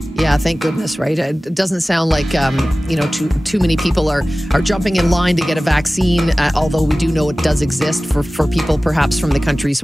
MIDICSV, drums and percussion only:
0, 0, Header, 1, 2, 480
1, 0, Start_track
1, 0, Tempo, 600000
1, 1688, Time_signature, 4, 2, 24, 8
1, 7733, End_track
2, 0, Start_track
2, 0, Title_t, "Drums"
2, 9, Note_on_c, 9, 82, 59
2, 89, Note_off_c, 9, 82, 0
2, 146, Note_on_c, 9, 37, 90
2, 148, Note_on_c, 9, 82, 44
2, 153, Note_on_c, 9, 26, 76
2, 226, Note_off_c, 9, 37, 0
2, 228, Note_off_c, 9, 82, 0
2, 233, Note_off_c, 9, 26, 0
2, 249, Note_on_c, 9, 36, 84
2, 249, Note_on_c, 9, 82, 81
2, 329, Note_off_c, 9, 36, 0
2, 329, Note_off_c, 9, 82, 0
2, 385, Note_on_c, 9, 82, 52
2, 465, Note_off_c, 9, 82, 0
2, 489, Note_on_c, 9, 37, 95
2, 489, Note_on_c, 9, 82, 56
2, 496, Note_on_c, 9, 26, 77
2, 569, Note_off_c, 9, 37, 0
2, 569, Note_off_c, 9, 82, 0
2, 576, Note_off_c, 9, 26, 0
2, 623, Note_on_c, 9, 82, 56
2, 703, Note_off_c, 9, 82, 0
2, 1686, Note_on_c, 9, 37, 93
2, 1687, Note_on_c, 9, 36, 112
2, 1687, Note_on_c, 9, 49, 93
2, 1689, Note_on_c, 9, 64, 77
2, 1693, Note_on_c, 9, 26, 75
2, 1766, Note_off_c, 9, 37, 0
2, 1767, Note_off_c, 9, 36, 0
2, 1767, Note_off_c, 9, 49, 0
2, 1769, Note_off_c, 9, 64, 0
2, 1773, Note_off_c, 9, 26, 0
2, 1823, Note_on_c, 9, 82, 50
2, 1903, Note_off_c, 9, 82, 0
2, 1926, Note_on_c, 9, 63, 81
2, 1929, Note_on_c, 9, 82, 59
2, 2006, Note_off_c, 9, 63, 0
2, 2009, Note_off_c, 9, 82, 0
2, 2067, Note_on_c, 9, 37, 95
2, 2069, Note_on_c, 9, 82, 73
2, 2074, Note_on_c, 9, 26, 73
2, 2147, Note_off_c, 9, 37, 0
2, 2149, Note_off_c, 9, 82, 0
2, 2154, Note_off_c, 9, 26, 0
2, 2169, Note_on_c, 9, 82, 82
2, 2170, Note_on_c, 9, 36, 86
2, 2249, Note_off_c, 9, 82, 0
2, 2250, Note_off_c, 9, 36, 0
2, 2305, Note_on_c, 9, 82, 54
2, 2306, Note_on_c, 9, 63, 85
2, 2385, Note_off_c, 9, 82, 0
2, 2386, Note_off_c, 9, 63, 0
2, 2409, Note_on_c, 9, 63, 67
2, 2409, Note_on_c, 9, 64, 67
2, 2409, Note_on_c, 9, 82, 55
2, 2410, Note_on_c, 9, 37, 92
2, 2416, Note_on_c, 9, 26, 79
2, 2489, Note_off_c, 9, 63, 0
2, 2489, Note_off_c, 9, 64, 0
2, 2489, Note_off_c, 9, 82, 0
2, 2490, Note_off_c, 9, 37, 0
2, 2496, Note_off_c, 9, 26, 0
2, 2543, Note_on_c, 9, 82, 93
2, 2549, Note_on_c, 9, 63, 53
2, 2623, Note_off_c, 9, 82, 0
2, 2629, Note_off_c, 9, 63, 0
2, 2645, Note_on_c, 9, 82, 91
2, 2646, Note_on_c, 9, 36, 124
2, 2725, Note_off_c, 9, 82, 0
2, 2726, Note_off_c, 9, 36, 0
2, 2786, Note_on_c, 9, 82, 51
2, 2866, Note_off_c, 9, 82, 0
2, 2886, Note_on_c, 9, 82, 51
2, 2888, Note_on_c, 9, 63, 92
2, 2966, Note_off_c, 9, 82, 0
2, 2968, Note_off_c, 9, 63, 0
2, 3024, Note_on_c, 9, 82, 77
2, 3027, Note_on_c, 9, 37, 91
2, 3034, Note_on_c, 9, 26, 77
2, 3104, Note_off_c, 9, 82, 0
2, 3107, Note_off_c, 9, 37, 0
2, 3114, Note_off_c, 9, 26, 0
2, 3126, Note_on_c, 9, 36, 98
2, 3128, Note_on_c, 9, 82, 75
2, 3129, Note_on_c, 9, 63, 74
2, 3206, Note_off_c, 9, 36, 0
2, 3208, Note_off_c, 9, 82, 0
2, 3209, Note_off_c, 9, 63, 0
2, 3268, Note_on_c, 9, 82, 55
2, 3348, Note_off_c, 9, 82, 0
2, 3368, Note_on_c, 9, 63, 83
2, 3368, Note_on_c, 9, 64, 86
2, 3371, Note_on_c, 9, 82, 46
2, 3448, Note_off_c, 9, 63, 0
2, 3448, Note_off_c, 9, 64, 0
2, 3451, Note_off_c, 9, 82, 0
2, 3503, Note_on_c, 9, 82, 81
2, 3583, Note_off_c, 9, 82, 0
2, 3606, Note_on_c, 9, 36, 103
2, 3606, Note_on_c, 9, 37, 91
2, 3606, Note_on_c, 9, 82, 72
2, 3610, Note_on_c, 9, 64, 78
2, 3612, Note_on_c, 9, 26, 73
2, 3686, Note_off_c, 9, 36, 0
2, 3686, Note_off_c, 9, 37, 0
2, 3686, Note_off_c, 9, 82, 0
2, 3690, Note_off_c, 9, 64, 0
2, 3692, Note_off_c, 9, 26, 0
2, 3743, Note_on_c, 9, 82, 48
2, 3823, Note_off_c, 9, 82, 0
2, 3846, Note_on_c, 9, 63, 85
2, 3849, Note_on_c, 9, 82, 61
2, 3926, Note_off_c, 9, 63, 0
2, 3929, Note_off_c, 9, 82, 0
2, 3986, Note_on_c, 9, 37, 93
2, 3988, Note_on_c, 9, 82, 72
2, 3993, Note_on_c, 9, 26, 74
2, 4066, Note_off_c, 9, 37, 0
2, 4068, Note_off_c, 9, 82, 0
2, 4073, Note_off_c, 9, 26, 0
2, 4088, Note_on_c, 9, 82, 81
2, 4089, Note_on_c, 9, 36, 84
2, 4168, Note_off_c, 9, 82, 0
2, 4169, Note_off_c, 9, 36, 0
2, 4225, Note_on_c, 9, 82, 56
2, 4226, Note_on_c, 9, 63, 86
2, 4305, Note_off_c, 9, 82, 0
2, 4306, Note_off_c, 9, 63, 0
2, 4329, Note_on_c, 9, 82, 56
2, 4330, Note_on_c, 9, 37, 99
2, 4330, Note_on_c, 9, 63, 66
2, 4330, Note_on_c, 9, 64, 65
2, 4336, Note_on_c, 9, 26, 79
2, 4409, Note_off_c, 9, 82, 0
2, 4410, Note_off_c, 9, 37, 0
2, 4410, Note_off_c, 9, 63, 0
2, 4410, Note_off_c, 9, 64, 0
2, 4416, Note_off_c, 9, 26, 0
2, 4463, Note_on_c, 9, 82, 94
2, 4470, Note_on_c, 9, 63, 51
2, 4543, Note_off_c, 9, 82, 0
2, 4550, Note_off_c, 9, 63, 0
2, 4565, Note_on_c, 9, 82, 90
2, 4566, Note_on_c, 9, 36, 122
2, 4645, Note_off_c, 9, 82, 0
2, 4646, Note_off_c, 9, 36, 0
2, 4706, Note_on_c, 9, 82, 52
2, 4786, Note_off_c, 9, 82, 0
2, 4806, Note_on_c, 9, 82, 53
2, 4807, Note_on_c, 9, 63, 89
2, 4886, Note_off_c, 9, 82, 0
2, 4887, Note_off_c, 9, 63, 0
2, 4944, Note_on_c, 9, 82, 73
2, 4948, Note_on_c, 9, 37, 96
2, 4954, Note_on_c, 9, 26, 73
2, 5024, Note_off_c, 9, 82, 0
2, 5028, Note_off_c, 9, 37, 0
2, 5034, Note_off_c, 9, 26, 0
2, 5047, Note_on_c, 9, 36, 97
2, 5048, Note_on_c, 9, 63, 73
2, 5048, Note_on_c, 9, 82, 74
2, 5127, Note_off_c, 9, 36, 0
2, 5128, Note_off_c, 9, 63, 0
2, 5128, Note_off_c, 9, 82, 0
2, 5189, Note_on_c, 9, 82, 55
2, 5269, Note_off_c, 9, 82, 0
2, 5288, Note_on_c, 9, 63, 86
2, 5288, Note_on_c, 9, 64, 90
2, 5292, Note_on_c, 9, 82, 46
2, 5368, Note_off_c, 9, 63, 0
2, 5368, Note_off_c, 9, 64, 0
2, 5372, Note_off_c, 9, 82, 0
2, 5423, Note_on_c, 9, 82, 79
2, 5503, Note_off_c, 9, 82, 0
2, 5526, Note_on_c, 9, 36, 109
2, 5526, Note_on_c, 9, 37, 91
2, 5526, Note_on_c, 9, 82, 74
2, 5530, Note_on_c, 9, 64, 77
2, 5533, Note_on_c, 9, 26, 74
2, 5606, Note_off_c, 9, 36, 0
2, 5606, Note_off_c, 9, 37, 0
2, 5606, Note_off_c, 9, 82, 0
2, 5610, Note_off_c, 9, 64, 0
2, 5613, Note_off_c, 9, 26, 0
2, 5662, Note_on_c, 9, 82, 51
2, 5742, Note_off_c, 9, 82, 0
2, 5767, Note_on_c, 9, 63, 89
2, 5769, Note_on_c, 9, 82, 60
2, 5847, Note_off_c, 9, 63, 0
2, 5849, Note_off_c, 9, 82, 0
2, 5907, Note_on_c, 9, 37, 97
2, 5908, Note_on_c, 9, 82, 75
2, 5913, Note_on_c, 9, 26, 74
2, 5987, Note_off_c, 9, 37, 0
2, 5988, Note_off_c, 9, 82, 0
2, 5993, Note_off_c, 9, 26, 0
2, 6009, Note_on_c, 9, 36, 87
2, 6009, Note_on_c, 9, 82, 82
2, 6089, Note_off_c, 9, 36, 0
2, 6089, Note_off_c, 9, 82, 0
2, 6145, Note_on_c, 9, 82, 57
2, 6146, Note_on_c, 9, 63, 86
2, 6225, Note_off_c, 9, 82, 0
2, 6226, Note_off_c, 9, 63, 0
2, 6249, Note_on_c, 9, 82, 56
2, 6250, Note_on_c, 9, 37, 96
2, 6250, Note_on_c, 9, 63, 68
2, 6250, Note_on_c, 9, 64, 66
2, 6256, Note_on_c, 9, 26, 77
2, 6329, Note_off_c, 9, 82, 0
2, 6330, Note_off_c, 9, 37, 0
2, 6330, Note_off_c, 9, 63, 0
2, 6330, Note_off_c, 9, 64, 0
2, 6336, Note_off_c, 9, 26, 0
2, 6382, Note_on_c, 9, 82, 96
2, 6389, Note_on_c, 9, 63, 54
2, 6462, Note_off_c, 9, 82, 0
2, 6469, Note_off_c, 9, 63, 0
2, 6485, Note_on_c, 9, 82, 88
2, 6486, Note_on_c, 9, 36, 127
2, 6565, Note_off_c, 9, 82, 0
2, 6566, Note_off_c, 9, 36, 0
2, 6626, Note_on_c, 9, 82, 51
2, 6706, Note_off_c, 9, 82, 0
2, 6726, Note_on_c, 9, 82, 54
2, 6728, Note_on_c, 9, 63, 87
2, 6806, Note_off_c, 9, 82, 0
2, 6808, Note_off_c, 9, 63, 0
2, 6864, Note_on_c, 9, 82, 78
2, 6868, Note_on_c, 9, 37, 98
2, 6874, Note_on_c, 9, 26, 79
2, 6944, Note_off_c, 9, 82, 0
2, 6948, Note_off_c, 9, 37, 0
2, 6954, Note_off_c, 9, 26, 0
2, 6967, Note_on_c, 9, 36, 96
2, 6968, Note_on_c, 9, 63, 76
2, 6968, Note_on_c, 9, 82, 76
2, 7047, Note_off_c, 9, 36, 0
2, 7048, Note_off_c, 9, 63, 0
2, 7048, Note_off_c, 9, 82, 0
2, 7109, Note_on_c, 9, 82, 58
2, 7189, Note_off_c, 9, 82, 0
2, 7207, Note_on_c, 9, 63, 89
2, 7207, Note_on_c, 9, 64, 88
2, 7212, Note_on_c, 9, 82, 46
2, 7287, Note_off_c, 9, 63, 0
2, 7287, Note_off_c, 9, 64, 0
2, 7292, Note_off_c, 9, 82, 0
2, 7344, Note_on_c, 9, 82, 81
2, 7424, Note_off_c, 9, 82, 0
2, 7447, Note_on_c, 9, 36, 115
2, 7447, Note_on_c, 9, 37, 93
2, 7448, Note_on_c, 9, 82, 74
2, 7449, Note_on_c, 9, 64, 80
2, 7454, Note_on_c, 9, 26, 73
2, 7527, Note_off_c, 9, 36, 0
2, 7527, Note_off_c, 9, 37, 0
2, 7528, Note_off_c, 9, 82, 0
2, 7529, Note_off_c, 9, 64, 0
2, 7534, Note_off_c, 9, 26, 0
2, 7584, Note_on_c, 9, 82, 50
2, 7664, Note_off_c, 9, 82, 0
2, 7686, Note_on_c, 9, 63, 82
2, 7690, Note_on_c, 9, 82, 59
2, 7733, Note_off_c, 9, 63, 0
2, 7733, Note_off_c, 9, 82, 0
2, 7733, End_track
0, 0, End_of_file